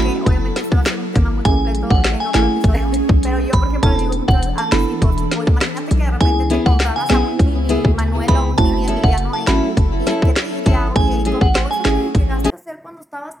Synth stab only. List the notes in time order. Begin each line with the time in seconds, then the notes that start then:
Already playing: A3 C#4 E4 F#4
1.45 A3 C#4 E4 G#4
2.34 A3 C#4 E4 G#4
3.82 B3 D4 E4 A4
4.72 B3 D4 E4 A4
6.20 B3 C#4 E4 G#4
7.09 B3 C#4 E4 G#4
8.58 A3 C#4 E4 F#4
9.47 A3 C#4 E4 F#4
10.96 A3 C#4 E4 G#4
11.85 A3 C#4 E4 G#4